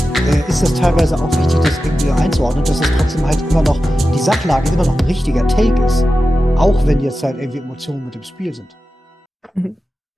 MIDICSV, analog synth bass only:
0, 0, Header, 1, 2, 480
1, 0, Start_track
1, 0, Key_signature, 1, "minor"
1, 0, Tempo, 666667
1, 1674, Time_signature, 4, 2, 24, 8
1, 6666, End_track
2, 0, Start_track
2, 0, Title_t, "Analog synth bass"
2, 0, Program_c, 0, 38
2, 118, Note_on_c, 0, 35, 89
2, 270, Note_off_c, 0, 35, 0
2, 358, Note_on_c, 0, 28, 84
2, 510, Note_off_c, 0, 28, 0
2, 598, Note_on_c, 0, 28, 105
2, 889, Note_off_c, 0, 28, 0
2, 950, Note_on_c, 0, 40, 87
2, 1248, Note_off_c, 0, 40, 0
2, 1319, Note_on_c, 0, 28, 77
2, 1609, Note_off_c, 0, 28, 0
2, 1675, Note_on_c, 0, 28, 97
2, 1970, Note_off_c, 0, 28, 0
2, 2042, Note_on_c, 0, 35, 89
2, 2193, Note_off_c, 0, 35, 0
2, 2282, Note_on_c, 0, 28, 78
2, 2432, Note_off_c, 0, 28, 0
2, 2522, Note_on_c, 0, 28, 107
2, 2873, Note_on_c, 0, 40, 84
2, 2884, Note_off_c, 0, 28, 0
2, 2956, Note_off_c, 0, 40, 0
2, 3240, Note_on_c, 0, 28, 81
2, 3530, Note_off_c, 0, 28, 0
2, 3594, Note_on_c, 0, 28, 91
2, 5005, Note_off_c, 0, 28, 0
2, 6666, End_track
0, 0, End_of_file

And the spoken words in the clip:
äh, ist das teilweise auch wichtig, das irgendwie einzuordnen, dass es trotzdem halt immer noch die Sachlage immer noch ein richtiger Take ist, auch wenn jetzt halt irgendwie Emotionen mit im Spiel sind. Mhm.